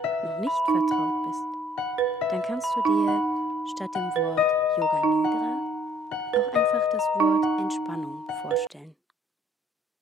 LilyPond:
<<
  \new Staff \with { instrumentName = "Glockenspiel" } { \time 5/4 \key b \major \tempo 4 = 138 r4 b''8 r2. r8 | r4 b''8 r2. r8 | r4 ais''8 r2. r8 | r4 ais''8 r2. r8 | }
  \new Staff \with { instrumentName = "Harp" } { \time 5/4 \key b \major <dis'' e'' fis''>2 fis''2 fis''4 | e''2 fis''2 fis''4 | dis''2 fis''2 fis''4 | dis''2 fis''2 fis''4 | }
  \new Staff \with { instrumentName = "Marimba" } { \time 5/4 \key b \major r4. dis'8 r2 r8 b'8 | r4. dis'8 r2 r8 b'8 | r4. dis'8 r2 r8 b'8 | r4. dis'8 r2 r8 b'8 | }
>>